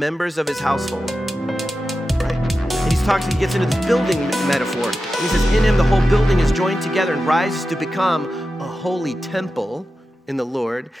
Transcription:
0.47 supersaw synth E2 B2 G3, grand piano B4, closed hi-hat
0.58 closed hi-hat
0.88 closed hi-hat
1.08 grand piano C5, closed hi-hat
1.28 supersaw synth A2 E3 C4, closed hi-hat
1.49 grand piano C5
1.59 closed hi-hat
1.69 closed hi-hat
1.89 closed hi-hat
2.09 wobble bass E1, supersaw synth E3 G3 B3, grand piano E4 E5, kick, closed hi-hat, riser
2.20 cross-stick, closed hi-hat
2.30 cross-stick
2.50 wobble bass E1, kick, closed hi-hat
2.70 grand piano F#4 F#5, open hi-hat
2.91 kick, closed hi-hat
3.11 wobble bass E1, grand piano F#4 F#5, cross-stick
3.21 closed hi-hat
3.31 wobble bass E1, kick, closed hi-hat
3.51 closed hi-hat
3.72 wobble bass B1, supersaw synth F#3 D4, grand piano E4 E5, kick, closed hi-hat
3.82 closed hi-hat
4.12 wobble bass B1, kick, closed hi-hat
4.32 grand piano B3 B4, open hi-hat
4.53 kick, closed hi-hat
4.73 wobble bass B1, kick
4.84 closed hi-hat
4.93 wobble bass B1, kick, closed hi-hat
5.04 kick
5.13 wobble bass E1, supersaw synth E3 B3 G4, grand piano B4, kick, crash

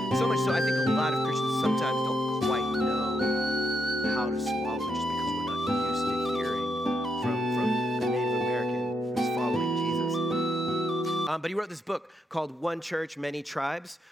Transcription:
Already playing: nylon-string guitar B2 G3 D4 G4, tin whistle B5
0.11 nylon-string guitar C3 G4, glass harmonica C4 A4 G5, tin whistle C6
0.49 nylon-string guitar C4, tin whistle G6
0.86 nylon-string guitar A3 C4 G4, tin whistle E6
1.25 tin whistle D6
1.64 nylon-string guitar A3 C4 G4, tin whistle C6
2.41 nylon-string guitar D2 F#4, glass harmonica D4 C5 F#5, tin whistle D6
2.74 tin whistle F#6
2.80 nylon-string guitar C4, tin whistle E6
3.19 nylon-string guitar A3 C4 F#4, tin whistle F#6
4.04 nylon-string guitar A3 C4 F#4
4.46 tin whistle G5
4.65 tin whistle A5
4.80 tin whistle C6
4.86 nylon-string guitar E2, glass harmonica D4 G4 E5, tin whistle B5
5.27 nylon-string guitar D4
5.48 tin whistle D6
5.67 nylon-string guitar B3 D4 G4, tin whistle E6
6.07 nylon-string guitar G4
6.26 tin whistle D6 E6
6.35 tin whistle D6
6.44 tin whistle D6
6.85 nylon-string guitar B3 D4 G4
7.05 tin whistle B5
7.23 nylon-string guitar B2, glass harmonica B3 A4 D#5, tin whistle A5
7.63 nylon-string guitar A3
8.01 nylon-string guitar A3 B3 F#4, tin whistle A5
8.07 tin whistle G5
8.16 tin whistle A5
8.41 nylon-string guitar F#4
9.16 nylon-string guitar A3 B3 F#4, tin whistle G5
9.38 tin whistle A5
9.54 nylon-string guitar E3, glass harmonica G3 F#4 E5, tin whistle B5
9.91 nylon-string guitar B3
10.14 tin whistle D6
10.30 nylon-string guitar G3 B3 F#4, tin whistle E6
10.68 nylon-string guitar F#4
10.89 tin whistle D6
11.05 tin whistle D6

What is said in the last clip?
So much so, I think a lot of Christians sometimes don't quite know how to swallow it just because we're not used to hearing from, from a Native American who's following Jesus. Um, but he wrote this book called One Church, Many Tribes.